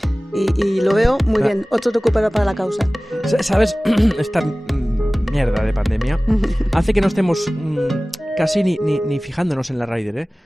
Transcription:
<<
  \new Staff \with { instrumentName = "Soft synth lead" } { \time 4/4 \key gis \minor \tempo 4 = 103 r8 gis'16 r8 b'16 cis''16 r2 r16 | r8 gis'16 r8 b'16 cis''16 r16 dis''8. r16 gis'8. r16 | r8 gis'16 r8 b'16 cis''16 r2 r16 | r8 gis'16 r8 b'16 cis''16 r16 dis''8. r16 gis'8. r16 | }
  \new Staff \with { instrumentName = "Synth pluck" } { \time 4/4 \key gis \minor <e cis' dis' gis'>8. <e cis' dis' gis'>16 r8 <e cis' dis' gis'>16 r4. r16 <e cis' dis' gis'>8 | <dis gis b gis'>8. <dis gis b gis'>16 r8 <dis gis b gis'>16 r4. r16 <dis gis b gis'>8 | <e gis b gis'>8. <e gis b gis'>16 r8 <e gis b gis'>16 r4. r16 <e gis b gis'>8 | <dis gis b gis'>8. <dis gis b gis'>16 r8 <dis gis b gis'>16 r2 r16 | }
  \new Staff \with { instrumentName = "808-style bass" } { \clef bass \time 4/4 \key gis \minor r1 | r1 | e,,4. fis,,8 e,,8. e,,8. e,,8 | r1 | }
  \new DrumStaff \with { instrumentName = "Drums" } \drummode { \time 4/4 bd8. bd16 ss8 ss8 bd16 ss8. ss8 bd8 | bd8. bd16 ss8. ss16 bd8. bd16 ss4 | bd8. bd16 ss8 ss8 bd16 ss8. ss8 bd8 | r4 r4 r4 r4 | }
>>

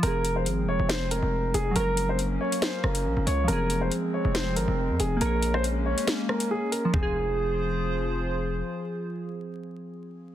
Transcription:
<<
  \new Staff \with { instrumentName = "Grand piano" } { \time 4/4 \key f \phrygian \tempo 4 = 139 bes'8. c''16 r8 des''8 c''8 bes'4 aes'8 | bes'8. c''16 r8 des''8 c''8 bes'4 des''8 | bes'8. c''16 r8 des''8 c''8 bes'4 aes'8 | bes'8. c''16 r8 des''8 r8 bes'8 aes'8 bes'8 |
aes'2. r4 | r1 | }
  \new Staff \with { instrumentName = "Synth keys" } { \time 4/4 \key f \phrygian <f c' aes'>1 | <ges des' bes'>1 | <f c' aes'>1 | <bes aes' des''>1 |
<f c' aes'>1~ | <f c' aes'>1 | }
  \new Staff \with { instrumentName = "Analog synth pad" } { \time 4/4 \key f \phrygian <f aes c'>1 | <ges bes des'>1 | <f aes c'>1 | <aes bes des'>1 |
<f f' aes' c''>1~ | <f f' aes' c''>1 | }
  \new Staff \with { instrumentName = "808-style bass" } { \clef bass \time 4/4 \key f \phrygian f,,4 aes,,16. f,,16. f,,4 f,,8. f,,8 | ges,,4. r4 ges,,8 bes,,16 ges,,16 des,8 | f,,4 r8. f,,8. aes,,16 f,,8 f,16 f,,8 | bes,,4.~ bes,,16 r2 r16 |
f,,1 | r1 | }
  \new DrumStaff \with { instrumentName = "Drums" } \drummode { \time 4/4 hh8 hh8 hh4 <hh sn>8 hh8 r8 hh8 | hh8 hh8 hh8. hh16 <hh sn>8 ss16 hh16 r8 hh8 | hh8 hh8 hh4 <hh sn>8 hh8 r8 hh8 | hh8 hh16 ss16 hh8. hh16 <hh sn>8 ss16 hh16 r8 hh8 |
<bd tomfh>4 r4 r4 r4 | r4 r4 r4 r4 | }
>>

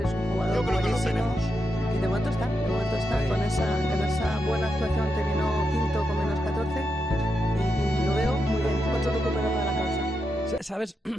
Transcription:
<<
  \new Staff \with { instrumentName = "Violin" } { \time 4/4 \key a \major \tempo 4 = 68 fis''4. e''4 cis''16 d''16 e''8. fis''16~ | fis''8. gis''8. a''2 a''8~ | a''8 fis''4 e''4 fis''4 d''8 | }
  \new Staff \with { instrumentName = "Cello section" } { \time 4/4 \key a \major r1 | r1 | e'1 | }
  \new Staff \with { instrumentName = "Grand piano" } { \time 4/4 \key a \major << { e'16 r2. r8. | r1 | r1 | } \\ { <a fis' cis''>4 <a fis' cis''>4 <a fis' e''>4 <a fis' a'>4 | <fis d' cis''>4 <fis d' cis''>4 <fis d' e'>4 <fis d' e''>4 | <a e' fis' cis''>4 <a e' fis' cis''>4 <a e' fis' b'>4 <a e' fis' e''>4 | } >> }
  \new Staff \with { instrumentName = "Grand piano" } { \clef bass \time 4/4 \key a \major <a, e>4. r2 r8 | a,4. r2 r8 | <a, e>4. r2 r8 | }
  \new Staff \with { instrumentName = "String section" } { \time 4/4 \key a \major << { fis'1~ | fis'1 | fis'1 | } \\ { <cis a>1 | <d cis''>1 | <cis a>1 | } >> }
  \new Staff \with { instrumentName = "Fretless electric bass" } { \clef bass \time 4/4 \key a \major a,,8. a,,8. a,,2 a,,8 | d,8. d,8. d,2~ d,8 | a,,8. cis,2.~ cis,16 | }
>>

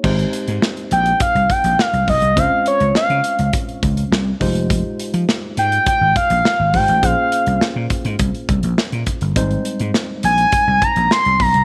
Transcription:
<<
  \new Staff \with { instrumentName = "Analog synth lead" } { \time 4/4 \key aes \major \tempo 4 = 103 r4. g''8 f''8 g''8 f''8 ees''8 | f''8 des''8 f''4 r2 | r4. g''8 g''8 f''4 g''8 | f''4 r2. |
r4. aes''4 bes''8 c'''8 bes''8 | }
  \new Staff \with { instrumentName = "Tine electric piano" } { \time 4/4 \key aes \major <aes c' ees' g' c''>1 | <aes c' des' f' c''>2.~ <aes c' des' f' c''>8 <aes ees' f' g' c''>8~ | <aes ees' f' g' c''>2.~ <aes ees' f' g' c''>8 <aes ees' f' g' c''>8 | <bes des' f' aes' c''>1 |
<g aes c' ees' c''>1 | }
  \new Staff \with { instrumentName = "Slap bass" } { \clef bass \time 4/4 \key aes \major aes,,8 r16 aes,16 r8 bes,,8 r16 c,16 r16 bes,,16 r16 c,16 ces,16 c,16 | des,16 r8 des,16 r16 des16 r16 des,16 r8 des,8 c,8 f,,8~ | f,,8 r16 f16 r8 aes,8 r16 aes,,16 r16 bes,,16 r16 aes,,16 aes,,16 a,,16 | bes,,16 r8 c,16 r16 bes,16 r16 aes,16 c,16 r16 c,16 bes,,16 r16 bes,16 r16 g,,16 |
aes,,8 r16 aes,16 r8 bes,,8 r16 c,16 r16 bes,,16 r16 c,16 ces,16 c,16 | }
  \new DrumStaff \with { instrumentName = "Drums" } \drummode { \time 4/4 <cymc bd>16 hh16 hh16 hh16 sn16 hh16 hh16 hh16 <hh bd>16 hh16 <hh bd>16 hh16 sn16 hh16 <hho bd>16 hh16 | <hh bd>8 hh16 hh16 sn16 hh16 hh16 hh16 <hh bd>16 hh16 <hh bd>16 hh16 sn8 <hho bd>16 hh16 | <hh bd>8 hh16 hh16 sn8 hh16 hh16 <hh bd>8 <hh bd>16 hh16 sn8 <hho bd>16 hh16 | <hh bd>8 hh16 hh16 sn8 <hh bd>16 hh16 <hh bd>16 hh16 <hh bd>16 hh16 sn16 hh16 <hh bd>16 hh16 |
<hh bd>16 hh16 hh16 hh16 sn8 hh16 hh16 <hh bd>8 <hh bd>16 hh16 sn16 hh16 <hho bd>16 hh16 | }
>>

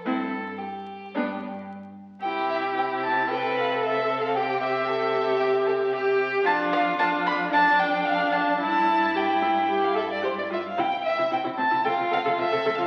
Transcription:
<<
  \new Staff \with { instrumentName = "Violin" } { \time 4/4 \key c \major \tempo 4 = 112 a'4 g'2 r4 | g''8 e''8 g''8 a''8 g''8 f''8 \tuplet 3/2 { e''4 f''8 } | g''8 e''2. r8 | a''8 f''8 a''8 b''8 a''8 g''8 f''8 a''8 |
a''4 g''4~ g''16 f''16 e''16 d''16 c''16 d''16 e''16 f''16 | g''8 e''8 g''8 a''8 g''8 f''8 \tuplet 3/2 { e''4 f''8 } | }
  \new Staff \with { instrumentName = "Violin" } { \time 4/4 \key c \major e'8 r4. d'8 r4. | g'2 b'4 a'4 | g'4 a'4 g'8 a'8 g'4 | f'2 d'2 |
e'2.~ e'8 r8 | r2 f'4 a'4 | }
  \new Staff \with { instrumentName = "Viola" } { \time 4/4 \key c \major c'8 r4. b8 r4. | e'4 e'4 a'2 | g'1 | d'4 d'4 d'4 d'4 |
e'4 g'8 e'8 g'8 a'8 g'8 f'8 | e'16 r8 e'16 e'16 e'16 c'16 e'16 a'16 f'16 a'16 a'16 f'16 a'16 a'16 f'16 | }
  \new Staff \with { instrumentName = "Cello" } { \clef bass \time 4/4 \key c \major g,8. r4 r16 g,8. r4 r16 | c1~ | c1 | f,1 |
g,2.~ g,8. r16 | c16 r8 c16 c16 c16 c16 c16 c16 c16 c16 c16 c16 c16 c16 c16 | }
>>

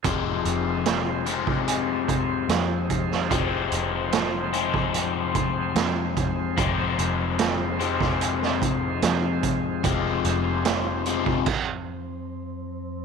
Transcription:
<<
  \new Staff \with { instrumentName = "Tonewheel organ" } { \time 4/4 \key f \minor \tempo 4 = 74 <ees' f' aes' c''>1~ | <ees' f' aes' c''>1~ | <ees' f' aes' c''>1~ | <ees' f' aes' c''>2 r2 | }
  \new Staff \with { instrumentName = "Overdriven electric guitar" } { \clef bass \time 4/4 \key f \minor <f, c f aes c'>4. <f, c f aes c'>2~ <f, c f aes c'>8 | <f, c f aes c'>4. <f, c f aes c'>2~ <f, c f aes c'>8 | <f, c f aes c'>4. <f, c f aes c'>2~ <f, c f aes c'>8 | <f, c f aes c'>4. <f, c f aes c'>8 r2 | }
  \new Staff \with { instrumentName = "Synth drone" } { \clef bass \time 4/4 \key f \minor f,1~ | f,1~ | f,1~ | f,1 | }
  \new Staff \with { instrumentName = "Fingered electric bass" } { \clef bass \time 4/4 \key f \minor f,,8 f,,2 r8 f,4 | f,,8 f,,2 r8 f,4 | f,,8 f,,2 r8 f,4 | f,,8 f,,4. r2 | }
  \new DrumStaff \with { instrumentName = "Drums" } \drummode { \time 4/4 <hh bd>8 hh8 <hh sn>8 hh16 bd16 hh8 <hh bd>8 <hh sn>8 <hh bd>16 sn16 | <hh bd>8 hh8 <hh sn>8 hh16 bd16 hh8 <hh bd>8 <hh sn>8 <hh bd>8 | <hh bd>8 hh8 <hh sn>8 hh16 <bd sn>16 hh16 sn16 <hh bd>8 <hh sn>8 <hh bd>8 | <hh bd>8 hh8 <hh sn>8 hh16 bd16 <cymc bd>4 r4 | }
>>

